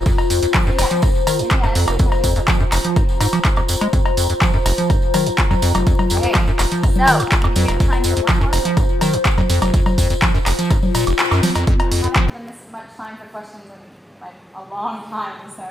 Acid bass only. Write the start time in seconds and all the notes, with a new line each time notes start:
0.06 F2
0.30 F2
0.43 F2
0.54 F3
0.67 F#2
0.79 F1
0.91 F3
1.03 F2
1.27 D#3
1.39 F2
1.64 F#2
1.75 F2
1.88 F1
2.00 F2
2.24 F2
2.36 F2
2.48 F3
2.60 F#2
2.72 F1
2.85 F3
2.96 F2
3.21 G#2
3.33 F3
3.57 F2
3.69 F2
3.81 G#3
3.93 F2
4.17 F2
4.30 F2
4.42 F3
4.54 F#2
4.66 F1
4.78 F3
4.90 F2
5.14 D#3
5.26 F2
5.51 F2
5.62 F2
5.75 F1
5.87 F2
6.11 F2
6.23 F2
6.35 F3
6.47 F#2
6.59 F1
6.72 F3
6.83 F2
7.08 D#3
7.20 F2
7.44 F2
7.56 F2
7.68 F1
7.80 F2
8.04 F2
8.17 F2
8.29 F3
8.41 F#2
8.53 F1
8.65 F3
8.77 F2
9.01 D#3
9.13 F2
9.38 F2
9.49 F2
9.62 F1
9.74 F2
9.98 F2
10.10 F2
10.22 F3
10.34 F#2
10.46 F1
10.59 F3
10.70 F2
10.95 A#2
11.07 F1
11.31 F#2
11.43 F3
11.55 F2
11.67 F2
11.91 F2
12.04 F2
12.16 F3